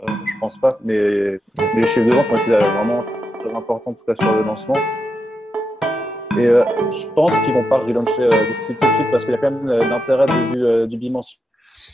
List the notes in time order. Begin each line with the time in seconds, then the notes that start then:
0.08 taiko rim, taiko high
1.59 A4
1.82 A#4
2.11 A#4, taiko rim, taiko high
2.30 A#4
2.34 A4
2.60 G3 G4
2.68 G4
2.77 G4
2.84 G4
2.90 G4
3.00 G4
3.07 G4
3.14 G4
3.23 G4
3.34 G4
3.40 G4
3.49 G4
3.55 G4
4.19 G3 G4, taiko rim, taiko high
4.74 A4
5.54 A4
5.82 E4 G4
6.12 G4
6.31 taiko rim, taiko high
6.61 G5 A5
6.67 A#4 D5 E5
6.77 G4 A4
6.81 taiko high
7.28 A2 A4
7.33 A4
8.07 A4
8.31 A#4, taiko rim, taiko high
8.82 A2 A4
9.80 G4
10.28 E3 E4, taiko rim, taiko high